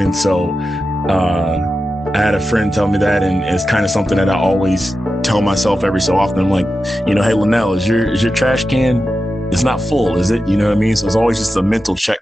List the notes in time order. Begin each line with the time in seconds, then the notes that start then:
Already playing: D4 F#4 A4
0.05 D2 D3 A5
0.81 D2
1.04 D4 F#4 A4 G5
1.09 F#5
1.56 D2
2.05 D4 F#4 A4 F#5
2.57 F#5
3.06 D4 F#4 A4
3.56 E5
4.06 B1 B2 E5
4.80 B1
5.05 B3 D4 A4 D5
5.56 B1
5.80 E5
6.05 B3 D4 A4 D5
7.05 B3 D4 A4
7.56 D5
7.61 C#5
8.06 A1 A3
8.80 A1
9.07 E4 A4 C#5
9.54 A1
10.05 E4 A4 C#5
11.06 E4 A4 C#5